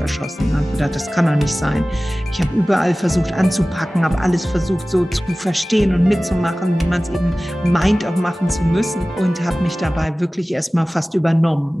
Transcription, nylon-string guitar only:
Already playing: F3 C4 D4 A4
0.38 G3 C4 E4
0.43 A4
1.39 G3 C4 E4
1.44 G4
3.08 G3 C4 E4
3.12 A4
4.09 G3 C4 E4
4.14 G4
5.77 F3 C4 D4
5.82 A4
6.79 F3 C4 D4
6.84 G4
8.47 F3 C4 D4
8.52 A4
9.48 F3 C4 D4
9.53 G4

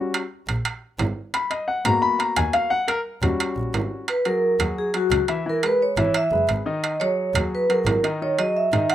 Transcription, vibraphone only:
4.09 B4
4.27 A#4
4.78 G#4
4.97 F#4
5.49 A#4
5.66 B4
5.82 C#5
6.16 E5
6.83 D#5
7.00 C#5
7.55 B4
7.71 A#4
8.22 C#5
8.39 D#5
8.57 E5
8.90 F#5

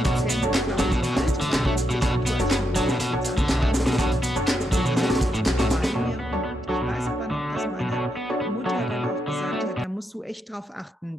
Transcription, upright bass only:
0.05 B1
0.43 F#1
0.79 B1
1.16 B1
1.41 muted upright bass stroke
1.53 B1
2.02 B1
2.40 F#1
2.76 B1
3.00 muted upright bass stroke
3.13 B1
3.38 muted upright bass stroke
3.50 B1
3.98 B1
4.36 F#1
4.72 B1
5.10 B1
5.34 muted upright bass stroke
5.46 B1

